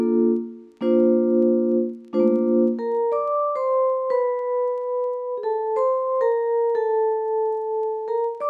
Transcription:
0.00 0.30 A#3 medium
0.00 0.30 D4 medium
0.00 0.30 F4 medium
0.00 0.30 A4 medium
0.81 1.74 A#3 medium
0.81 1.74 D4 medium
0.81 1.75 F4 medium
0.81 1.75 C5 medium
2.13 2.20 A3 medium
2.13 2.61 D4 medium
2.13 2.61 F4 medium
2.13 2.62 C5 loud
2.20 2.65 A#3 medium
2.79 3.13 A#4 medium
2.79 3.09 A#5 medium
3.12 3.57 D5 loud
3.12 3.53 D6 medium
3.56 4.12 C5 medium
3.56 4.07 C6 medium
4.10 5.32 B4 loud
4.10 5.33 B5 medium
5.37 5.43 G#4 medium
5.43 5.77 A4 medium
5.43 5.74 A5 medium
5.76 6.21 C5 medium
5.76 6.17 C6 medium
6.21 6.77 A#4 loud
6.21 6.72 A#5 medium
6.75 8.10 A4 medium
6.75 8.03 A5 medium
8.08 8.22 A#4 medium
8.08 8.23 A#5 medium
8.40 8.50 D5 loud
8.40 8.50 D6 medium

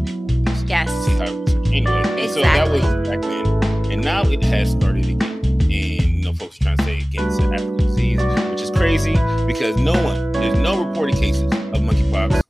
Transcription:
0.00 0.82 F#3 soft
0.00 0.82 B3 soft
0.00 0.82 E4 medium
0.07 closed hi-hat medium
0.29 0.99 B1 medium
0.29 closed hi-hat soft
0.46 finger snap medium
0.46 snare loud
0.46 closed hi-hat medium
0.68 closed hi-hat soft
0.86 1.83 D4 medium
0.86 1.90 B4 medium
0.86 closed hi-hat medium
1.07 kick medium
1.07 closed hi-hat soft
1.26 closed hi-hat medium
1.47 kick medium
1.47 closed hi-hat soft
1.65 2.00 A1 medium
1.65 closed hi-hat medium
1.86 2.40 F#4 medium
1.86 2.45 D5 medium
1.86 closed hi-hat soft
2.04 finger snap medium
2.04 snare loud
2.04 closed hi-hat medium
2.27 closed hi-hat soft
2.43 2.83 E1 medium
2.43 2.81 E4 medium
2.43 2.84 C#5 medium
2.43 kick medium
2.43 closed hi-hat medium
2.65 closed hi-hat soft
2.83 3.18 F#1 medium
2.83 3.98 A3 soft
2.83 3.21 E4 medium
2.83 3.97 G#4 soft
2.83 3.23 B4 medium
2.83 kick medium
2.83 closed hi-hat medium
3.05 closed hi-hat soft
3.23 4.77 C#4 medium
3.23 4.76 A4 medium
3.23 closed hi-hat medium
3.45 4.15 G#1 medium
3.45 closed hi-hat soft
3.62 finger snap medium
3.62 snare medium
3.62 closed hi-hat medium
3.84 closed hi-hat soft
4.03 closed hi-hat medium
4.23 kick medium
4.23 closed hi-hat soft
4.42 4.77 B1 loud
4.42 5.56 A3 soft
4.42 5.56 C4 soft
4.42 5.56 D#4 medium
4.42 closed hi-hat medium
4.65 closed hi-hat soft
4.81 5.17 B1 medium
4.81 kick medium
4.81 closed hi-hat medium
5.03 closed hi-hat soft
5.21 finger snap medium
5.21 snare loud
5.21 closed hi-hat medium
5.43 5.58 C2 medium
5.43 closed hi-hat soft
5.60 5.95 D#2 medium
5.60 kick medium
5.60 closed hi-hat medium
5.82 closed hi-hat soft
5.99 6.34 E2 medium
5.99 kick loud
5.99 closed hi-hat medium
6.23 closed hi-hat soft
6.40 closed hi-hat medium
6.61 7.31 C#2 medium
6.61 closed hi-hat soft
6.79 finger snap medium
6.79 snare loud
6.79 closed hi-hat medium
7.00 closed hi-hat soft
7.18 9.11 G3 soft
7.18 9.11 A3 soft
7.18 8.15 D4 medium
7.18 8.19 F#4 medium
7.18 8.21 B4 medium
7.18 closed hi-hat medium
7.39 kick medium
7.39 closed hi-hat soft
7.58 closed hi-hat medium
7.79 kick medium
7.79 closed hi-hat soft
7.97 8.32 B1 medium
7.97 closed hi-hat medium
8.18 8.72 F#4 medium
8.18 8.77 D5 medium
8.18 closed hi-hat soft
8.37 finger snap medium
8.37 snare loud
8.37 closed hi-hat medium
8.59 closed hi-hat soft
8.76 9.11 G1 medium
8.76 9.13 E4 medium
8.76 9.16 C#5 medium
8.76 kick medium
8.76 closed hi-hat medium
8.98 closed hi-hat soft
9.15 9.50 A1 medium
9.15 9.90 E4 medium
9.15 9.94 B4 medium
9.15 kick loud
9.15 closed hi-hat medium
9.38 closed hi-hat soft
9.55 closed hi-hat medium
9.76 10.47 B1 medium
9.76 closed hi-hat soft
9.94 10.32 E4 medium
9.94 10.35 B4 medium
9.94 finger snap medium
9.94 snare loud
9.94 closed hi-hat medium
10.15 closed hi-hat soft
10.34 10.88 G3 medium
10.34 10.88 B3 soft
10.34 10.88 C#4 medium
10.34 11.09 E4 medium
10.34 11.08 C#5 medium
10.34 snare soft
10.34 closed hi-hat medium
10.54 kick medium
10.54 closed hi-hat soft
10.73 closed hi-hat medium
10.95 closed hi-hat soft
11.12 11.48 C#2 medium
11.12 kick medium
11.12 closed hi-hat medium
11.34 closed hi-hat soft
11.52 finger snap medium
11.52 snare loud
11.52 closed hi-hat medium
11.74 11.89 C#2 medium
11.74 closed hi-hat soft
11.91 12.27 C#2 medium
11.91 kick medium
11.91 open hi-hat soft
12.14 snare soft
12.14 closed hi-hat soft
12.30 12.41 D2 medium
12.30 12.41 F#3 medium
12.30 12.41 D4 medium
12.30 12.41 E4 medium
12.30 kick medium
12.30 closed hi-hat medium
12.30 shaker medium
12.34 12.41 B4 loud

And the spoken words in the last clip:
people with this. yes. See how it research anyway, and so that was back then, and now it has started again. And you know, folks are trying to say again it's an African disease, which is crazy because no one, there's no reported cases of monkeypox